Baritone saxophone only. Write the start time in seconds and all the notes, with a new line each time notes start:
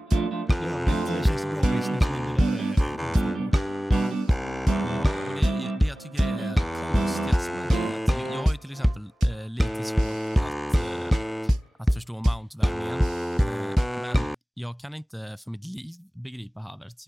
0.50 F2
1.25 G2
1.63 B2
2.01 D2
2.78 D2
2.98 E2
3.16 F2
3.54 G2
3.91 B2
4.30 C2
4.67 E2
5.05 G2
6.57 E2
7.33 F2
7.71 A2
8.08 C3
9.60 A2
10.36 D2
10.74 F2
11.11 A2
12.63 F2
13.39 G2
13.77 B2
14.15 D2